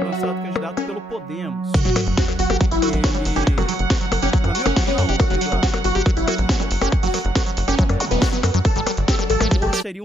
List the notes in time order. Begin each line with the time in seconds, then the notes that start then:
Already playing: F#3 F#4 C#5 E5
0.02 percussion blips
0.12 F#4
0.23 percussion blips
0.56 percussion blips
0.77 C#4, percussion blips
1.74 F#3 F#4, kick, closed hi-hat, crash, sub drop, percussion blips
1.85 F#1 F#3, closed hi-hat
1.96 F#3 F#5, open hi-hat, percussion blips
2.07 F#1, closed hi-hat
2.17 F#4, kick, snare, closed hi-hat
2.28 F#3, closed hi-hat, percussion blips
2.39 G1 F#4, open hi-hat
2.50 G1 G4, closed hi-hat, percussion blips
2.61 F#3, kick, closed hi-hat
2.71 A1 E4, closed hi-hat
2.82 F#4, open hi-hat, percussion blips
2.93 A1, closed hi-hat
3.04 C#4 F#4, kick, snare, closed hi-hat, percussion blips
3.15 G3, closed hi-hat
3.25 F#1, open hi-hat
3.36 F#1 C#4 G4, closed hi-hat, percussion blips
3.47 kick, closed hi-hat
3.58 F#1 F#3 F#4, closed hi-hat, percussion blips
3.69 F#3, open hi-hat
3.79 F#1, closed hi-hat
3.90 F#4, kick, snare, closed hi-hat, percussion blips
4.01 F#3, closed hi-hat
4.12 F#1, open hi-hat, percussion blips
4.22 F#1 C#4 G4, closed hi-hat
4.33 F#3, kick, closed hi-hat
4.44 F#2, closed hi-hat, percussion blips
4.55 F#4, open hi-hat
4.66 F#1 C#4, closed hi-hat, percussion blips
4.76 F#4, kick, snare, closed hi-hat
4.87 G3 C#4, closed hi-hat
4.98 F#2, open hi-hat, percussion blips
5.09 F#1 G4, closed hi-hat
5.20 F#4, kick, closed hi-hat, percussion blips
5.30 F#1 F#3, closed hi-hat
5.41 F#3, open hi-hat
5.52 F#1, closed hi-hat, percussion blips
5.63 F#4, kick, snare, closed hi-hat
5.74 F#3, closed hi-hat, percussion blips
5.84 G1 F#4, open hi-hat
5.95 G1 G4, closed hi-hat
6.06 F#3, kick, closed hi-hat, percussion blips
6.17 A1 E4, closed hi-hat
6.28 F#4, open hi-hat, percussion blips
6.38 A1, closed hi-hat
6.49 C#4 F#4, kick, snare, closed hi-hat
6.60 G3, closed hi-hat, percussion blips
6.71 F#1, open hi-hat
6.81 F#1 C#4 G4, closed hi-hat, percussion blips
6.92 kick, closed hi-hat
7.03 F#1 F#3 F#4, closed hi-hat
7.14 F#3, open hi-hat, percussion blips
7.25 F#1, closed hi-hat
7.35 F#4, kick, snare, closed hi-hat, percussion blips
7.46 F#3, closed hi-hat
7.57 F#1, open hi-hat
7.68 F#1 C#4 G4, closed hi-hat, percussion blips
7.79 F#3, kick, closed hi-hat
7.89 F#2, closed hi-hat, percussion blips
8.00 F#4, open hi-hat, zap
8.11 E1 B3, closed hi-hat
8.22 F#4, kick, snare, closed hi-hat, percussion blips
8.33 F#3 B3, closed hi-hat
8.43 F#2 F#4, open hi-hat, percussion blips
8.54 F#2 F#3, closed hi-hat
8.65 A4, kick, closed hi-hat, ride, percussion blips
8.76 G1 G3, closed hi-hat
8.87 G3, open hi-hat, percussion blips
8.97 G1 D5, closed hi-hat
9.08 G4 A4 A5, kick, snare, closed hi-hat, ride
9.19 G3, closed hi-hat, percussion blips
9.30 A1 A4, open hi-hat
9.40 A1 A3, closed hi-hat, percussion blips
9.51 G3, kick, closed hi-hat, ride
9.62 A1 G4, closed hi-hat
9.73 G4, open hi-hat, percussion blips